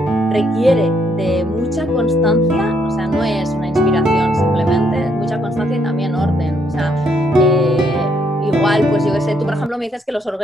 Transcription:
Already playing: A4
0.06 A2
0.37 C#4
0.66 E3 A3
1.26 E2
1.57 C#4
1.88 E3
2.23 A3
2.50 D2 E4
3.12 D3 D4
3.75 A2 F#4
4.05 A4
4.37 G2
4.67 A2 F4
4.95 A#2
5.26 A#3
5.56 D3 A#3
6.17 F2
6.47 D4
6.74 D3
6.79 D4
7.06 E4
7.32 B2 F#4
7.64 B3
7.79 G4
7.94 D3 G3
8.52 B2 E4
8.82 D4
9.13 D3
9.44 G3

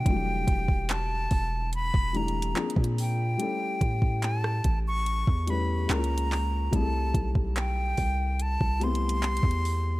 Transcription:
Already playing: G5
0.05 E1 E3 F#3 A3 D4, kick, closed hi-hat
0.09 F#3 G3
0.47 E1, kick, closed hi-hat
0.68 kick
0.89 A5, clap, closed hi-hat
1.31 E1, kick, open hi-hat
1.73 B5, closed hi-hat
1.94 E1, kick
2.13 E3 G3 A3 D4 A#5, closed hi-hat
2.17 E4
2.28 closed hi-hat
2.42 closed hi-hat
2.54 F3 A#3 C4 D4, clap, closed hi-hat
2.59 G#4
2.70 closed hi-hat
2.76 A#2, kick
2.84 closed hi-hat
2.98 G5, open hi-hat
3.37 G3 A3 C#4 E4, closed hi-hat
3.42 A4
3.81 A2, kick, closed hi-hat
4.02 kick
4.22 A5, clap, closed hi-hat
4.44 cross-stick
4.64 A1, kick, closed hi-hat
4.87 C#6
5.06 closed hi-hat
5.27 E2, kick
5.47 G3 A3 C#4 E4 B5, closed hi-hat
5.51 B4
5.88 C#2 G#3 A#3 C#4 E4 A#5, clap, closed hi-hat
5.92 A#4
5.98 F4
6.04 closed hi-hat
6.18 closed hi-hat
6.32 clap, open hi-hat
6.71 C2 G3 A3 C4 E4, kick, closed hi-hat
6.75 G#4 A5
6.82 A4
7.14 B1, kick, closed hi-hat
7.35 kick
7.56 G5, clap, closed hi-hat
7.97 C2, kick, open hi-hat
8.40 A5, closed hi-hat
8.61 C2, kick
8.80 G3 A3 C4 E4, closed hi-hat
8.84 B3 C6
8.95 closed hi-hat
9.09 closed hi-hat
9.23 clap, closed hi-hat
9.37 closed hi-hat
9.43 E2, kick
9.51 closed hi-hat
9.65 open hi-hat

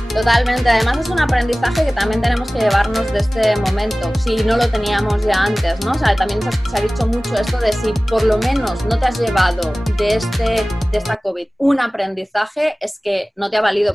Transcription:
0.10 A#1 G#4, open hi-hat
0.22 A#1 A#3, closed hi-hat
0.34 A#3, kick, closed hi-hat
0.46 A#3, closed hi-hat, high woodblock
0.57 A#1 F4, kick, clap, open hi-hat
0.70 A#2 A#3, closed hi-hat
0.81 A#3, kick, clap, closed hi-hat
0.94 A#1 F4, closed hi-hat, high woodblock
1.05 A#1 A#3, open hi-hat
1.18 A#1 A#3, closed hi-hat
1.29 D#4, kick, closed hi-hat
1.41 A#3, closed hi-hat
1.53 A#2 A#3, open hi-hat
1.65 A#1 F4, closed hi-hat
1.76 A#3, kick, clap, closed hi-hat
1.89 closed hi-hat
2.01 A#1 A#3, open hi-hat
2.13 A#1 A#3, closed hi-hat
2.24 G#4, kick, closed hi-hat
2.37 C4, closed hi-hat, high woodblock
2.48 A#1 C4, open hi-hat
2.60 A#2 G#4, closed hi-hat
2.72 C4, kick, clap, closed hi-hat
2.84 A#1 C4, closed hi-hat, high woodblock
2.95 A#1 C5, clap, open hi-hat
3.08 A#1 C4, closed hi-hat
3.20 C4, kick, closed hi-hat
3.32 C4, closed hi-hat
3.43 A#2 C5, open hi-hat
3.56 A#1 C4, closed hi-hat
3.67 G#4, kick, clap, closed hi-hat
3.79 C4, closed hi-hat
3.91 A#1 C5, open hi-hat
4.03 A#1 C4, closed hi-hat
4.15 C4, kick, closed hi-hat
4.27 C4, closed hi-hat, high woodblock
4.38 A#1 A#4, kick, clap, open hi-hat
4.51 A#2 C4, closed hi-hat
4.62 C4, kick, clap, closed hi-hat
4.75 A#1 G#4, closed hi-hat, high woodblock
4.86 A#1 C4, open hi-hat
4.99 A#1 C4, closed hi-hat
5.10 F4, kick, closed hi-hat
5.22 C4, closed hi-hat
5.34 A#1 C4, open hi-hat
5.46 A#2 G#4, closed hi-hat
5.58 C4, kick, clap, closed hi-hat
5.70 closed hi-hat
5.82 F2 C4, open hi-hat
5.94 A#1 C4, closed hi-hat
6.05 F4, kick, closed hi-hat
6.18 A#3, closed hi-hat, high woodblock
6.29 A#1 A#3, open hi-hat
6.41 A#2 F4, closed hi-hat
6.53 A#3, kick, clap, closed hi-hat
6.65 A#1 A#3, closed hi-hat, high woodblock
6.77 A#1 G#4, clap, open hi-hat
6.89 A#1 A#3, closed hi-hat
7.01 A#3, kick, closed hi-hat
7.13 A#3, closed hi-hat
7.24 A#2 G#4, open hi-hat
7.37 A#1 A#3, closed hi-hat
7.48 F4, kick, clap, closed hi-hat
7.60 A#3, closed hi-hat
7.72 A#1 G#4, open hi-hat
7.84 A#1 A#3, closed hi-hat
7.96 A#3, kick, closed hi-hat
8.08 A#3, closed hi-hat, high woodblock
8.19 A#1 F4, kick, clap, open hi-hat
8.32 A#2 A#3, closed hi-hat
8.43 A#3, kick, clap, closed hi-hat
8.56 A#1 F4, closed hi-hat, high woodblock
8.67 A#1 A#3, open hi-hat
8.79 A#1 A#3, closed hi-hat
8.91 D#4, kick, closed hi-hat
9.03 A#3, closed hi-hat
9.15 A#2 A#3, open hi-hat
9.27 A#1 F4, closed hi-hat
9.38 A#3, kick, clap, closed hi-hat
9.51 closed hi-hat
9.62 A#1 A#3, open hi-hat
9.75 A#1 A#3, closed hi-hat
9.86 F4, kick, closed hi-hat
9.99 F3, closed hi-hat, high woodblock
10.10 A#1 F3, open hi-hat
10.22 A#2 F4, closed hi-hat
10.34 F3, kick, clap, closed hi-hat
10.46 A#1 F3, closed hi-hat, high woodblock
10.58 A#1 G#4, clap, open hi-hat
10.70 A#1 F3, closed hi-hat
10.82 F3, kick, closed hi-hat
10.94 F3, closed hi-hat
11.05 A#2 G#4, open hi-hat

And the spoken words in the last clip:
Totalmente. Además es un aprendizaje que también tenemos que llevarnos de este momento, si no lo teníamos ya antes, ¿no? O sea, también se ha, dicho mucho esto de si por lo menos no te has llevado de, este, de esta COVID un aprendizaje, es que no te ha valido